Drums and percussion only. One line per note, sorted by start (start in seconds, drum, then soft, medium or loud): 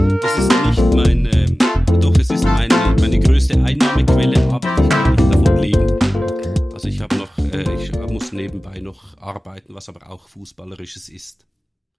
0.10 closed hi-hat soft
0.22 closed hi-hat medium
0.37 closed hi-hat medium
0.50 snare loud
0.50 clap loud
0.50 closed hi-hat medium
0.65 closed hi-hat soft
0.78 open hi-hat medium
0.92 closed hi-hat medium
1.05 kick loud
1.05 closed hi-hat medium
1.33 kick medium
1.33 closed hi-hat medium
1.47 closed hi-hat medium
1.60 snare loud
1.60 clap medium
1.60 closed hi-hat loud
1.87 closed hi-hat medium
2.02 closed hi-hat medium
2.15 kick loud
2.15 closed hi-hat medium
2.30 closed hi-hat soft
2.42 closed hi-hat medium
2.57 closed hi-hat medium
2.70 snare loud
2.70 clap loud
2.70 closed hi-hat loud
2.85 closed hi-hat soft
2.98 kick medium
2.98 open hi-hat medium
3.12 closed hi-hat medium
3.25 kick loud
3.25 closed hi-hat medium
3.40 closed hi-hat soft
3.53 kick medium
3.53 closed hi-hat medium
3.68 closed hi-hat medium
3.80 snare loud
3.80 clap medium
3.80 closed hi-hat medium
4.08 kick medium
4.08 closed hi-hat medium
4.23 closed hi-hat medium
4.35 kick loud
4.35 snare medium
4.35 closed hi-hat medium
4.50 closed hi-hat soft
4.62 closed hi-hat medium
4.62 high tom medium
4.77 closed hi-hat medium
4.91 clap loud
4.91 closed hi-hat loud
4.91 mid tom loud
5.05 closed hi-hat soft
5.05 mid tom medium
5.18 floor tom loud
5.18 open hi-hat medium
5.33 closed hi-hat medium
5.33 floor tom loud
5.46 kick loud
5.46 closed hi-hat medium
5.73 kick medium
5.73 closed hi-hat medium
5.88 closed hi-hat medium
6.01 snare loud
6.01 clap medium
6.01 closed hi-hat medium
6.28 closed hi-hat medium
6.43 closed hi-hat medium
6.56 kick loud
6.56 closed hi-hat medium
6.71 closed hi-hat soft
6.83 closed hi-hat medium
6.98 closed hi-hat medium
7.11 snare loud
7.11 clap loud
7.11 closed hi-hat medium
7.25 closed hi-hat soft
7.38 kick medium
7.38 open hi-hat medium
7.53 closed hi-hat medium
7.66 kick loud
7.66 closed hi-hat medium
7.93 kick loud
7.93 closed hi-hat medium
8.08 closed hi-hat medium
8.21 snare loud
8.21 clap medium
8.21 closed hi-hat loud
8.48 kick medium
8.48 closed hi-hat medium
8.63 closed hi-hat medium
8.76 kick loud
8.76 closed hi-hat medium
8.76 high tom medium
8.90 closed hi-hat soft
9.03 closed hi-hat medium
9.03 mid tom medium
9.18 closed hi-hat medium
9.18 mid tom medium
9.31 clap medium
9.31 closed hi-hat loud
9.31 mid tom medium
9.45 closed hi-hat soft
9.45 mid tom medium
9.58 floor tom loud
9.58 open hi-hat medium
9.73 closed hi-hat medium
9.73 floor tom medium